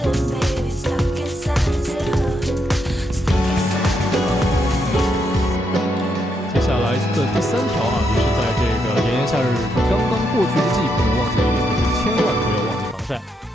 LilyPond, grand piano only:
<<
  \new Staff \with { instrumentName = "Grand piano" } { \time 4/4 \key fis \minor \tempo 4 = 74 <cis' eis' gis'>4 <cis' eis' b'>4 <cis' eis' gis'>8 <cis' eis' gis'>8 <cis' eis' b'>4 | <cis' fis' a'>4 <cis' fis' gis' b'>4 <cis' fis' gis' a'>4 <gis cis' fis' b'>4 | <e' fis' gis' b'>4 <e' fis' g' gis' b'>4 <e' fis' gis' d''>4 <e' fis' gis' b'>4 | <d' fis' a' b'>4 <d' fis' a' d''>4 <d' fis' a' b'>4 <d' fis' a' b'>4 | }
  \new Staff \with { instrumentName = "Grand piano" } { \clef bass \time 4/4 \key fis \minor <cis, cis>1 | r1 | gis,4. r2 r8 | b,4. r2 r8 | }
>>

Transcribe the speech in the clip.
接下来的第三条啊，也是在这个炎炎夏日刚刚过去之际，不能忘记的一点就是千万不要忘记防晒。